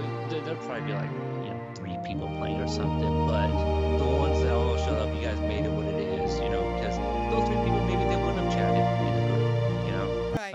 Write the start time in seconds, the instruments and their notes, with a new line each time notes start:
Already playing: cello section A#2, harp F3 A#3 D4 A#4
0.01 harp A#2, grand piano A#2, viola section A#3 D4, violin section G4
0.37 harp A#3
0.72 cello section D3, grand piano A#3 D4 A#4, violin section F4
1.07 cello section C3, harp A#4
1.42 cello section A#2, harp D4
1.77 cello section G#2, french horn section F3, harp F3, flute section F5
2.13 cello section D#2, double bass section D#2, grand piano D#2 D#3, harp D#3, french horn section G3, viola section G3, violin section A#4 D#5, flute section G5
2.31 harp A#3
2.49 grand piano A#3 D#4 A#4, harp D#4
2.66 french horn section G#3, harp A#4, flute section G#5
2.83 grand piano D#2 D#3, french horn section A#3, harp D#4, flute section A#5
3.01 harp D#5
3.18 grand piano A#3 D#4 A#4
3.35 harp D#5
3.52 grand piano D#2 D#3, french horn section G3, flute section G#5
3.71 harp D#4
3.87 grand piano A#3 D#4 A#4
4.05 harp A#3
4.22 grand piano D#2 D#3, harp D#3, french horn section G3, flute section G5
4.40 harp D#4
4.55 grand piano A#3 D#4 A#4, harp A#3
4.74 harp A#4
4.89 grand piano D#2 D#3, french horn section D#3, harp D#4, flute section D#5
5.07 harp D#5
5.25 grand piano A#3 D#4 A#4, harp A#5
5.42 harp D#5
5.58 grand piano D#2 D#3
5.75 harp D#4
5.92 french horn section D#3, grand piano A#3 D#4 A#4, harp A#4, flute section D#5
6.11 french horn section G3, harp A#3, flute section G5
6.27 grand piano A#1 A#2, double bass section A#1, harp A#2, cello section A#2, french horn section F3, viola section F4, violin section A#4 D5, flute section F5
6.45 harp F3
6.63 grand piano A#3 D4 A#4
6.80 harp D4
6.97 grand piano A#1 A#2, french horn section G#3, harp A#4, flute section G#5
7.30 grand piano A#3 D4 A#4, harp D5
7.65 grand piano A#1 A#2, french horn section G3, flute section G5
7.83 harp D4
8.00 grand piano A#3 D4 A#4
8.17 harp F3
8.33 grand piano A#1 A#2, french horn section F3, flute section F5
8.51 harp A#3
8.67 harp F3, grand piano A#3 D4 A#4
9.01 grand piano A#1 A#2, french horn section D3, harp A#4, flute section D5
9.19 harp D4
9.35 grand piano A#3 D4 A#4, harp D5
9.52 harp A#5
9.68 grand piano A#1 A#2, harp A#4
9.86 harp D4
10.02 grand piano A#3 D4 A#4, harp A#3
10.20 harp F3